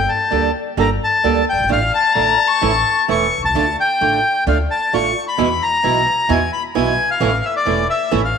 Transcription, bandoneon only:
0, 0, Header, 1, 2, 480
1, 0, Start_track
1, 0, Key_signature, -1, "minor"
1, 0, Tempo, 458716
1, 1774, Time_signature, 4, 2, 24, 8
1, 8772, End_track
2, 0, Start_track
2, 0, Title_t, "Bandoneon"
2, 0, Program_c, 0, 23
2, 0, Note_on_c, 0, 79, 73
2, 93, Note_on_c, 0, 81, 69
2, 107, Note_off_c, 0, 79, 0
2, 538, Note_off_c, 0, 81, 0
2, 837, Note_on_c, 0, 82, 79
2, 940, Note_off_c, 0, 82, 0
2, 1089, Note_on_c, 0, 81, 85
2, 1519, Note_off_c, 0, 81, 0
2, 1563, Note_on_c, 0, 79, 81
2, 1773, Note_off_c, 0, 79, 0
2, 1801, Note_on_c, 0, 77, 84
2, 2012, Note_off_c, 0, 77, 0
2, 2044, Note_on_c, 0, 81, 84
2, 3198, Note_off_c, 0, 81, 0
2, 3250, Note_on_c, 0, 85, 84
2, 3577, Note_off_c, 0, 85, 0
2, 3610, Note_on_c, 0, 81, 76
2, 3937, Note_off_c, 0, 81, 0
2, 3979, Note_on_c, 0, 79, 83
2, 4647, Note_off_c, 0, 79, 0
2, 4690, Note_on_c, 0, 77, 76
2, 4795, Note_off_c, 0, 77, 0
2, 4926, Note_on_c, 0, 81, 78
2, 5168, Note_off_c, 0, 81, 0
2, 5172, Note_on_c, 0, 85, 88
2, 5498, Note_off_c, 0, 85, 0
2, 5527, Note_on_c, 0, 83, 76
2, 5886, Note_on_c, 0, 82, 85
2, 5889, Note_off_c, 0, 83, 0
2, 6600, Note_on_c, 0, 80, 75
2, 6613, Note_off_c, 0, 82, 0
2, 6815, Note_off_c, 0, 80, 0
2, 6832, Note_on_c, 0, 83, 81
2, 6937, Note_off_c, 0, 83, 0
2, 7067, Note_on_c, 0, 80, 79
2, 7432, Note_off_c, 0, 80, 0
2, 7435, Note_on_c, 0, 77, 70
2, 7793, Note_on_c, 0, 76, 69
2, 7794, Note_off_c, 0, 77, 0
2, 7896, Note_off_c, 0, 76, 0
2, 7914, Note_on_c, 0, 74, 77
2, 8238, Note_off_c, 0, 74, 0
2, 8266, Note_on_c, 0, 76, 81
2, 8595, Note_off_c, 0, 76, 0
2, 8628, Note_on_c, 0, 77, 69
2, 8772, Note_off_c, 0, 77, 0
2, 8772, End_track
0, 0, End_of_file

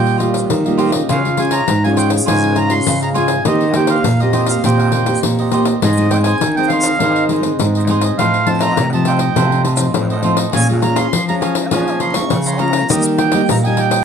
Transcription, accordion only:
0, 0, Header, 1, 2, 480
1, 0, Start_track
1, 0, Tempo, 589971
1, 894, Time_signature, 4, 2, 24, 8
1, 11416, End_track
2, 0, Start_track
2, 0, Title_t, "Accordion"
2, 0, Program_c, 0, 21
2, 0, Note_on_c, 0, 79, 82
2, 135, Note_off_c, 0, 79, 0
2, 898, Note_on_c, 0, 77, 76
2, 1130, Note_on_c, 0, 80, 78
2, 1143, Note_off_c, 0, 77, 0
2, 1234, Note_on_c, 0, 82, 91
2, 1255, Note_off_c, 0, 80, 0
2, 1491, Note_off_c, 0, 82, 0
2, 1497, Note_on_c, 0, 80, 89
2, 1607, Note_off_c, 0, 80, 0
2, 1608, Note_on_c, 0, 79, 83
2, 1718, Note_off_c, 0, 79, 0
2, 1859, Note_on_c, 0, 80, 102
2, 2091, Note_on_c, 0, 82, 90
2, 2104, Note_off_c, 0, 80, 0
2, 2202, Note_on_c, 0, 84, 105
2, 2216, Note_off_c, 0, 82, 0
2, 2431, Note_off_c, 0, 84, 0
2, 2462, Note_on_c, 0, 82, 81
2, 2515, Note_off_c, 0, 82, 0
2, 2573, Note_on_c, 0, 80, 83
2, 2797, Note_off_c, 0, 80, 0
2, 2821, Note_on_c, 0, 75, 90
2, 3053, Note_on_c, 0, 79, 75
2, 3065, Note_off_c, 0, 75, 0
2, 3165, Note_off_c, 0, 79, 0
2, 3171, Note_on_c, 0, 77, 83
2, 3420, Note_off_c, 0, 77, 0
2, 3432, Note_on_c, 0, 75, 75
2, 3647, Note_off_c, 0, 75, 0
2, 3649, Note_on_c, 0, 77, 68
2, 3776, Note_off_c, 0, 77, 0
2, 3779, Note_on_c, 0, 79, 71
2, 4225, Note_off_c, 0, 79, 0
2, 4752, Note_on_c, 0, 75, 82
2, 4967, Note_on_c, 0, 79, 80
2, 4968, Note_off_c, 0, 75, 0
2, 5023, Note_off_c, 0, 79, 0
2, 5071, Note_on_c, 0, 80, 92
2, 5331, Note_off_c, 0, 80, 0
2, 5339, Note_on_c, 0, 79, 96
2, 5434, Note_on_c, 0, 77, 92
2, 5449, Note_off_c, 0, 79, 0
2, 5892, Note_off_c, 0, 77, 0
2, 6655, Note_on_c, 0, 77, 89
2, 6888, Note_on_c, 0, 81, 99
2, 6903, Note_off_c, 0, 77, 0
2, 7002, Note_on_c, 0, 82, 99
2, 7004, Note_off_c, 0, 81, 0
2, 7232, Note_off_c, 0, 82, 0
2, 7270, Note_on_c, 0, 81, 90
2, 7381, Note_on_c, 0, 79, 82
2, 7387, Note_off_c, 0, 81, 0
2, 7826, Note_off_c, 0, 79, 0
2, 8577, Note_on_c, 0, 80, 95
2, 8685, Note_off_c, 0, 80, 0
2, 8812, Note_on_c, 0, 82, 94
2, 8919, Note_on_c, 0, 84, 97
2, 8926, Note_off_c, 0, 82, 0
2, 9150, Note_off_c, 0, 84, 0
2, 9182, Note_on_c, 0, 82, 84
2, 9235, Note_off_c, 0, 82, 0
2, 9288, Note_on_c, 0, 80, 79
2, 9398, Note_off_c, 0, 80, 0
2, 9531, Note_on_c, 0, 80, 89
2, 9757, Note_off_c, 0, 80, 0
2, 9770, Note_on_c, 0, 84, 88
2, 9872, Note_on_c, 0, 85, 102
2, 9885, Note_off_c, 0, 84, 0
2, 10106, Note_off_c, 0, 85, 0
2, 10140, Note_on_c, 0, 84, 85
2, 10247, Note_on_c, 0, 82, 94
2, 10250, Note_off_c, 0, 84, 0
2, 10474, Note_off_c, 0, 82, 0
2, 10493, Note_on_c, 0, 75, 80
2, 10602, Note_off_c, 0, 75, 0
2, 10726, Note_on_c, 0, 79, 87
2, 10978, Note_off_c, 0, 79, 0
2, 10987, Note_on_c, 0, 82, 86
2, 11038, Note_off_c, 0, 82, 0
2, 11109, Note_on_c, 0, 80, 92
2, 11219, Note_on_c, 0, 79, 88
2, 11225, Note_off_c, 0, 80, 0
2, 11416, Note_off_c, 0, 79, 0
2, 11416, End_track
0, 0, End_of_file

